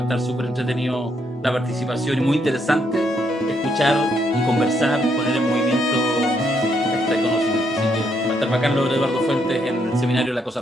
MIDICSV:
0, 0, Header, 1, 3, 480
1, 0, Start_track
1, 0, Key_signature, 4, "major"
1, 0, Tempo, 767263
1, 1374, Time_signature, 3, 2, 24, 8
1, 1374, Tempo, 727273
1, 1854, Tempo, 692042
1, 5214, Tempo, 716846
1, 6885, End_track
2, 0, Start_track
2, 0, Title_t, "Violin"
2, 0, Program_c, 0, 40
2, 1857, Note_on_c, 0, 73, 79
2, 2105, Note_on_c, 0, 71, 69
2, 2115, Note_off_c, 0, 73, 0
2, 2239, Note_on_c, 0, 76, 76
2, 2250, Note_off_c, 0, 71, 0
2, 2352, Note_on_c, 0, 80, 94
2, 2362, Note_off_c, 0, 76, 0
2, 2715, Note_on_c, 0, 76, 82
2, 2725, Note_off_c, 0, 80, 0
2, 2823, Note_off_c, 0, 76, 0
2, 2827, Note_on_c, 0, 78, 84
2, 3067, Note_on_c, 0, 76, 82
2, 3077, Note_off_c, 0, 78, 0
2, 3308, Note_on_c, 0, 75, 84
2, 3319, Note_off_c, 0, 76, 0
2, 3543, Note_on_c, 0, 73, 91
2, 3554, Note_off_c, 0, 75, 0
2, 3783, Note_on_c, 0, 75, 112
2, 3793, Note_off_c, 0, 73, 0
2, 4143, Note_on_c, 0, 78, 101
2, 4153, Note_off_c, 0, 75, 0
2, 4253, Note_off_c, 0, 78, 0
2, 4257, Note_on_c, 0, 76, 97
2, 4491, Note_on_c, 0, 78, 90
2, 4501, Note_off_c, 0, 76, 0
2, 4730, Note_on_c, 0, 76, 86
2, 4740, Note_off_c, 0, 78, 0
2, 4964, Note_on_c, 0, 75, 85
2, 4975, Note_off_c, 0, 76, 0
2, 5212, Note_on_c, 0, 73, 95
2, 5222, Note_off_c, 0, 75, 0
2, 5328, Note_on_c, 0, 75, 90
2, 5338, Note_off_c, 0, 73, 0
2, 5443, Note_on_c, 0, 76, 81
2, 5453, Note_off_c, 0, 75, 0
2, 5564, Note_on_c, 0, 73, 78
2, 5574, Note_off_c, 0, 76, 0
2, 5680, Note_off_c, 0, 73, 0
2, 5684, Note_on_c, 0, 71, 83
2, 6630, Note_off_c, 0, 71, 0
2, 6885, End_track
3, 0, Start_track
3, 0, Title_t, "Nylon-string guitar"
3, 0, Program_c, 1, 24
3, 0, Note_on_c, 1, 47, 47
3, 94, Note_on_c, 1, 59, 35
3, 252, Note_on_c, 1, 56, 42
3, 353, Note_off_c, 1, 59, 0
3, 417, Note_on_c, 1, 64, 39
3, 512, Note_off_c, 1, 56, 0
3, 577, Note_off_c, 1, 64, 0
3, 579, Note_on_c, 1, 68, 41
3, 738, Note_on_c, 1, 64, 38
3, 835, Note_off_c, 1, 68, 0
3, 873, Note_off_c, 1, 47, 0
3, 898, Note_off_c, 1, 64, 0
3, 901, Note_on_c, 1, 47, 51
3, 1061, Note_on_c, 1, 54, 37
3, 1212, Note_off_c, 1, 54, 0
3, 1220, Note_on_c, 1, 54, 37
3, 1223, Note_on_c, 1, 63, 41
3, 1358, Note_off_c, 1, 54, 0
3, 1360, Note_off_c, 1, 63, 0
3, 1361, Note_off_c, 1, 47, 0
3, 1377, Note_on_c, 1, 52, 60
3, 1530, Note_off_c, 1, 52, 0
3, 1537, Note_on_c, 1, 56, 46
3, 1542, Note_on_c, 1, 64, 52
3, 1680, Note_off_c, 1, 56, 0
3, 1682, Note_off_c, 1, 64, 0
3, 1698, Note_on_c, 1, 56, 52
3, 1701, Note_on_c, 1, 64, 55
3, 1840, Note_off_c, 1, 56, 0
3, 1842, Note_off_c, 1, 64, 0
3, 1858, Note_on_c, 1, 56, 49
3, 1862, Note_on_c, 1, 64, 57
3, 2006, Note_off_c, 1, 56, 0
3, 2008, Note_off_c, 1, 64, 0
3, 2024, Note_on_c, 1, 56, 45
3, 2028, Note_on_c, 1, 64, 54
3, 2171, Note_off_c, 1, 56, 0
3, 2172, Note_off_c, 1, 64, 0
3, 2187, Note_on_c, 1, 56, 46
3, 2188, Note_on_c, 1, 64, 51
3, 2333, Note_off_c, 1, 56, 0
3, 2334, Note_off_c, 1, 64, 0
3, 2349, Note_on_c, 1, 56, 54
3, 2352, Note_on_c, 1, 64, 58
3, 2494, Note_off_c, 1, 56, 0
3, 2495, Note_off_c, 1, 64, 0
3, 2514, Note_on_c, 1, 56, 54
3, 2518, Note_on_c, 1, 64, 53
3, 2655, Note_off_c, 1, 56, 0
3, 2657, Note_off_c, 1, 64, 0
3, 2676, Note_on_c, 1, 56, 52
3, 2677, Note_on_c, 1, 64, 56
3, 2816, Note_off_c, 1, 56, 0
3, 2816, Note_off_c, 1, 64, 0
3, 2831, Note_on_c, 1, 47, 66
3, 2985, Note_off_c, 1, 47, 0
3, 2991, Note_on_c, 1, 59, 57
3, 2996, Note_on_c, 1, 63, 65
3, 3135, Note_off_c, 1, 59, 0
3, 3136, Note_off_c, 1, 63, 0
3, 3154, Note_on_c, 1, 59, 56
3, 3159, Note_on_c, 1, 63, 69
3, 3296, Note_off_c, 1, 59, 0
3, 3298, Note_off_c, 1, 63, 0
3, 3315, Note_on_c, 1, 59, 55
3, 3318, Note_on_c, 1, 63, 67
3, 3457, Note_off_c, 1, 59, 0
3, 3457, Note_off_c, 1, 63, 0
3, 3473, Note_on_c, 1, 59, 54
3, 3476, Note_on_c, 1, 63, 66
3, 3615, Note_off_c, 1, 59, 0
3, 3617, Note_off_c, 1, 63, 0
3, 3632, Note_on_c, 1, 59, 54
3, 3636, Note_on_c, 1, 63, 58
3, 3775, Note_off_c, 1, 59, 0
3, 3776, Note_off_c, 1, 63, 0
3, 3794, Note_on_c, 1, 59, 60
3, 3797, Note_on_c, 1, 63, 66
3, 3935, Note_off_c, 1, 59, 0
3, 3936, Note_off_c, 1, 63, 0
3, 3951, Note_on_c, 1, 59, 57
3, 3955, Note_on_c, 1, 63, 63
3, 4090, Note_off_c, 1, 59, 0
3, 4093, Note_off_c, 1, 63, 0
3, 4101, Note_on_c, 1, 59, 57
3, 4106, Note_on_c, 1, 63, 66
3, 4243, Note_off_c, 1, 59, 0
3, 4245, Note_off_c, 1, 63, 0
3, 4261, Note_on_c, 1, 49, 74
3, 4412, Note_off_c, 1, 49, 0
3, 4420, Note_on_c, 1, 56, 58
3, 4422, Note_on_c, 1, 64, 62
3, 4561, Note_off_c, 1, 64, 0
3, 4562, Note_off_c, 1, 56, 0
3, 4576, Note_on_c, 1, 56, 61
3, 4581, Note_on_c, 1, 64, 71
3, 4719, Note_off_c, 1, 56, 0
3, 4721, Note_off_c, 1, 64, 0
3, 4732, Note_on_c, 1, 56, 58
3, 4735, Note_on_c, 1, 64, 64
3, 4877, Note_off_c, 1, 56, 0
3, 4877, Note_off_c, 1, 64, 0
3, 4892, Note_on_c, 1, 56, 52
3, 4896, Note_on_c, 1, 64, 58
3, 5037, Note_off_c, 1, 56, 0
3, 5039, Note_off_c, 1, 64, 0
3, 5049, Note_on_c, 1, 56, 47
3, 5052, Note_on_c, 1, 64, 61
3, 5197, Note_off_c, 1, 56, 0
3, 5198, Note_off_c, 1, 64, 0
3, 5212, Note_on_c, 1, 45, 70
3, 5366, Note_off_c, 1, 45, 0
3, 5368, Note_on_c, 1, 57, 51
3, 5370, Note_on_c, 1, 64, 58
3, 5513, Note_off_c, 1, 57, 0
3, 5513, Note_off_c, 1, 64, 0
3, 5530, Note_on_c, 1, 57, 47
3, 5535, Note_on_c, 1, 64, 46
3, 5673, Note_off_c, 1, 57, 0
3, 5675, Note_off_c, 1, 64, 0
3, 5692, Note_on_c, 1, 47, 58
3, 5845, Note_off_c, 1, 47, 0
3, 5848, Note_on_c, 1, 54, 46
3, 5852, Note_on_c, 1, 64, 49
3, 5992, Note_off_c, 1, 54, 0
3, 5994, Note_off_c, 1, 64, 0
3, 6009, Note_on_c, 1, 54, 50
3, 6014, Note_on_c, 1, 64, 48
3, 6154, Note_off_c, 1, 54, 0
3, 6156, Note_off_c, 1, 64, 0
3, 6172, Note_on_c, 1, 54, 42
3, 6175, Note_on_c, 1, 64, 48
3, 6317, Note_off_c, 1, 54, 0
3, 6318, Note_off_c, 1, 64, 0
3, 6335, Note_on_c, 1, 54, 41
3, 6337, Note_on_c, 1, 64, 44
3, 6478, Note_off_c, 1, 54, 0
3, 6479, Note_off_c, 1, 64, 0
3, 6500, Note_on_c, 1, 54, 42
3, 6503, Note_on_c, 1, 64, 47
3, 6641, Note_off_c, 1, 54, 0
3, 6642, Note_off_c, 1, 64, 0
3, 6654, Note_on_c, 1, 47, 60
3, 6810, Note_off_c, 1, 47, 0
3, 6818, Note_on_c, 1, 59, 39
3, 6822, Note_on_c, 1, 63, 43
3, 6885, Note_off_c, 1, 59, 0
3, 6885, Note_off_c, 1, 63, 0
3, 6885, End_track
0, 0, End_of_file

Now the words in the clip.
a estar súper entretenido la participación y muy interesante escuchar y conversar, poner en movimiento este conocimiento. Así que va a estar bacán lo de Eduardo Fuentes en el seminario La Cosa